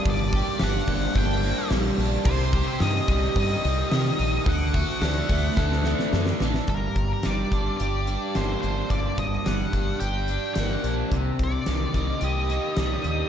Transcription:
<<
  \new Staff \with { instrumentName = "Lead electric guitar" } { \time 4/4 \key g \minor \tempo 4 = 108 d''4 fis''4 g''4 r4 | c''8. c''16 ees''4 ees''2 | fis''2.~ fis''8 r8 | bes'8. bes'16 d''4 d''4 c''8 c''8 |
d''8 ees''8 fis''4 g''4 fis''8. r16 | r8 d''4. ees''2 | }
  \new Staff \with { instrumentName = "Overdriven electric guitar" } { \time 4/4 \key g \minor <g, g bes d'>8 g'8 d'8 bes8 d'8 bes8 g8 d'8 | c8 g'8 ees'8 g8 ees'8 g8 ees8 ees'8 | d8 fis'8 d'8 a8 d'8 a8 d8 d'8 | g,4 g8 d'8 g'8 d'8 bes8 d'8 |
g,4 g8 d'8 g'8 d'8 bes8 d'8 | c4 ees8 ees'8 g'8 ees'8 g8 ees'8 | }
  \new Staff \with { instrumentName = "Fingered electric bass" } { \clef bass \time 4/4 \key g \minor g,,4 g,,8 g,,8 g,,4 bes,,8 bes,,8 | c,4 g,8 c,8 g,8 c,8 c8 bes,,8 | d,4 d,8 d,8 d,4 fis,8 a,,8 | g,,8 g,,8 g,,8 g,,8 g,,4 g,,8 g,,8 |
g,,8 g,,8 g,,8 g,,8 g,,4 g,,8 bes,,8 | c,8 c,8 c,8 c,8 c,4 c,8 ees,8 | }
  \new DrumStaff \with { instrumentName = "Drums" } \drummode { \time 4/4 <hho bd>8 <hho bd>8 <hho sn>8 <hho bd sn>8 <hho bd>8 hho8 <hho sn>8 hho8 | <cymc bd>8 <hho bd>8 <hho sn>8 <hho bd sn>8 <hho bd>8 hho8 <hho sn>16 sn16 hho8 | <hho bd>8 <hho bd>8 <hho sn>8 <hho bd>8 <bd sn>16 sn16 sn16 sn16 sn16 sn16 sn16 sn16 | <hh bd>8 <hh bd>8 <hh sn>8 <hh bd>8 hh8 hh8 <hh sn>8 hh8 |
<hh bd>8 <hh bd>8 <hh sn>8 <hh bd>8 hh8 hh8 <hh sn>8 hh8 | <hh bd>8 <hh bd>8 <hh sn>8 <hh bd>8 hh8 hh8 <hh sn>8 hh8 | }
>>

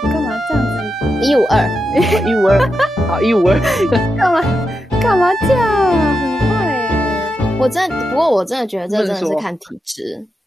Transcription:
<<
  \new Staff \with { instrumentName = "Bandoneon" } { \time 4/4 \key d \minor \tempo 4 = 122 a''8 f''4 g''4. a''8 gis''8~ | gis''8 fis''8 e''8 d''4. d''4 | a''8 f''4 g''8 a''2~ | a''2. r4 |
f''8 r2. r8 | }
  \new Staff \with { instrumentName = "Cello" } { \time 4/4 \key d \minor r1 | r1 | r2. e'8 g'8 | f'4. a'2 r8 |
a'8 r2. r8 | }
  \new Staff \with { instrumentName = "String section" } { \time 4/4 \key d \minor r1 | r1 | <cis' e' a'>8 r8 <cis' e' a'>8 r8 <cis' e' a'>8 r8 <cis' e' a'>8 r8 | <d' f' a'>8 r8 <d' f' a'>8 r8 <d' f' a'>8 r8 <cis' g' a'>8 r8 |
<d' f' a'>8 r2. r8 | }
  \new Staff \with { instrumentName = "Grand piano" } { \clef bass \time 4/4 \key d \minor <d, d f a d' a'>8 r8 <a,, a, f a d' a'>8 r8 <d, d f a d' a'>8 r8 <a,, a, f a d' a'>8 r32 cis,32 d,32 ees,32 | <e, e b d' gis'>8 r8 <b,, b, e b d' gis'>8 r8 <e, e b d' gis'>8 r8 <b,, b, e b d' gis'>8 r32 fis,,32 g,,32 gis,,32 | <a,, a, e a cis' a'>8 r8 <e,, e, e a cis' a'>8 r8 <a,, a, e a cis' a'>8 r8 <e,, e, e a cis' a'>8 r32 b,,32 c,32 cis,32 | <d, d f a d' a'>8 r8 <a,, a, f a d' a'>8 r8 <d, d f a d' a'>8 r8 <a,, a, e a cis' g'>8 r8 |
<d, a d' f'>8 r2. r8 | }
  \new Staff \with { instrumentName = "Double bass" } { \clef bass \time 4/4 \key d \minor d,8 r8 a,,8 r8 d,8 r8 a,,8 d,8 | e,8 r8 b,,8 r8 e,8 r8 b,,8 g,,8 | a,,8 r8 e,,8 r8 a,,8 r8 e,,8 c,8 | d,8 r8 a,,8 r8 d,8 r8 a,,8 r8 |
d,8 r2. r8 | }
>>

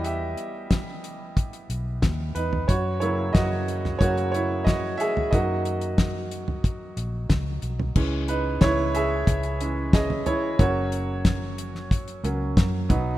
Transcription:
<<
  \new Staff \with { instrumentName = "Upright piano" } { \time 4/4 \key fis \mixolydian \tempo 4 = 91 <g' e''>2. r8 <dis' b'>8 | <fis' cis''>8 <e' cis''>8 <fis' dis''>4 <fis' cis''>8 <e' cis''>8 <fis' dis''>8 <gis' e''>8 | <fis' dis''>2. r4 | r8 <dis' b'>8 <e' cis''>8 <gis' e''>4. <gis' dis''>8 <e' cis''>8 |
<fis' cis''>2 r2 | }
  \new Staff \with { instrumentName = "Upright piano" } { \clef bass \time 4/4 \key fis \mixolydian <e g b>4 r2. | r8 <cis fis ais>8 r4 <cis fis ais>8 r4. | <dis fis ais>1 | <e gis cis'>8 r2 <e gis cis'>8 r4 |
<fis ais cis'>2~ <fis ais cis'>8 <fis ais cis'>8 r8 <fis b dis'>8 | }
  \new Staff \with { instrumentName = "Fingered electric bass" } { \clef bass \time 4/4 \key fis \mixolydian e,8 r2 b,,8 dis,8 e,8 | fis,4 fis,4 fis,4. r8 | fis,2~ fis,8 ais,,8 cis,8 b,,8 | cis,4 cis,4 cis,4. r8 |
fis,,2~ fis,,8 cis,8 fis,8 b,,8 | }
  \new DrumStaff \with { instrumentName = "Drums" } \drummode { \time 4/4 hh8 hh8 <hh bd sn>8 hh8 <hh bd>16 hh16 hh8 <hh bd sn>8 hh16 tomfh16 | <hh bd>8 hh8 <hh bd sn>8 hh16 <sn tomfh>16 <hh bd>16 hh16 hh8 <hh bd sn>8 hh16 tomfh16 | <hh bd>8 hh16 hh16 <hh bd sn>8 hh16 tomfh16 <hh bd>8 hh8 <hh bd sn>8 hh16 tomfh16 | <cymc bd>8 hh8 <hh bd sn>8 hh8 <hh bd>16 hh16 hh8 <hh bd sn>16 tomfh16 <hh tomfh>8 |
<hh bd>8 hh8 <hh bd sn>8 hh16 sn16 <hh bd>16 hh16 hh8 <hh bd sn>8 <hh bd tomfh>8 | }
>>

